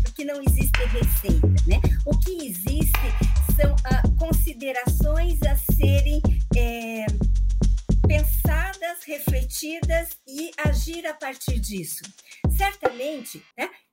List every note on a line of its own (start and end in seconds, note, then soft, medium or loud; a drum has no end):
0.06 open hi-hat medium
0.06 shaker soft
0.19 open hi-hat soft
0.19 shaker soft
0.34 shaker soft
0.47 kick loud
0.47 udu medium
0.47 shaker medium
0.61 0.97 F#1 medium
0.61 open hi-hat medium
0.61 shaker soft
0.74 finger snap medium
0.74 open hi-hat soft
0.74 shaker soft
0.90 shaker soft
1.01 1.13 F#1 medium
1.01 kick medium
1.01 shaker medium
1.16 open hi-hat medium
1.16 shaker soft
1.29 1.40 A1 loud
1.29 open hi-hat soft
1.29 shaker soft
1.43 1.58 F#2 medium
1.56 1.79 F#1 loud
1.56 shaker medium
1.71 open hi-hat soft
1.71 udu medium
1.71 shaker soft
1.84 1.96 F#1 loud
1.84 kick loud
1.84 open hi-hat soft
1.84 shaker soft
1.99 shaker soft
2.11 2.23 F#1 loud
2.11 shaker medium
2.26 open hi-hat soft
2.26 shaker soft
2.39 open hi-hat soft
2.39 shaker soft
2.54 shaker soft
2.67 kick medium
2.67 udu medium
2.67 shaker medium
2.81 3.17 F#1 medium
2.81 open hi-hat soft
2.81 shaker soft
2.95 finger snap medium
2.95 open hi-hat soft
2.95 shaker soft
3.10 shaker soft
3.21 3.33 F#1 medium
3.21 shaker medium
3.36 open hi-hat soft
3.36 udu loud
3.36 shaker soft
3.49 3.86 F#1 medium
3.49 open hi-hat soft
3.49 shaker soft
3.64 kick loud
3.78 shaker medium
3.91 4.02 F#1 loud
3.91 open hi-hat medium
3.91 shaker soft
4.04 4.16 F#1 loud
4.04 kick loud
4.04 shaker soft
4.20 shaker soft
4.31 4.43 F#1 loud
4.31 shaker medium
4.47 shaker soft
4.60 shaker soft
4.75 shaker soft
4.87 kick loud
4.87 shaker medium
5.00 5.37 F#1 medium
5.00 shaker soft
5.15 shaker soft
5.29 shaker soft
5.42 5.53 F#1 medium
5.42 kick medium
5.42 shaker medium
5.57 shaker soft
5.69 5.81 F#1 loud
5.69 shaker soft
5.83 5.98 F#2 medium
5.96 6.19 F#1 medium
5.96 shaker medium
6.13 shaker soft
6.25 6.36 F#1 loud
6.25 kick loud
6.25 shaker soft
6.40 shaker soft
6.51 6.63 F#1 loud
6.51 shaker medium
6.67 shaker soft
6.81 shaker soft
6.95 shaker soft
7.07 kick medium
7.07 shaker medium
7.21 7.58 F#1 medium
7.21 shaker soft
7.35 shaker soft
7.50 shaker soft
7.62 7.73 F#1 medium
7.62 shaker medium
7.77 shaker soft
7.89 8.01 F#1 loud
7.89 shaker soft
8.04 8.18 F#2 medium
8.04 kick loud
8.17 8.39 F#1 loud
8.17 shaker medium
8.33 shaker soft
8.45 kick loud
8.45 shaker soft
8.60 shaker soft
8.73 shaker medium
8.88 shaker soft
9.01 shaker soft
9.15 shaker soft
9.28 kick medium
9.28 shaker medium
9.42 shaker soft
9.56 shaker soft
9.70 shaker soft
9.83 kick medium
9.83 shaker medium
9.97 shaker soft
10.11 shaker soft
10.38 shaker medium
10.52 shaker soft
10.65 kick loud
10.65 shaker soft
10.80 shaker soft
10.93 shaker medium
11.07 shaker soft
11.21 shaker soft
11.35 shaker soft
11.48 kick soft
11.48 shaker medium
11.63 shaker soft
11.76 shaker soft
11.90 shaker soft
12.04 shaker medium
12.18 shaker soft
12.31 shaker soft
12.45 kick medium
12.59 shaker medium
12.73 shaker soft
12.85 snare loud
12.85 crash medium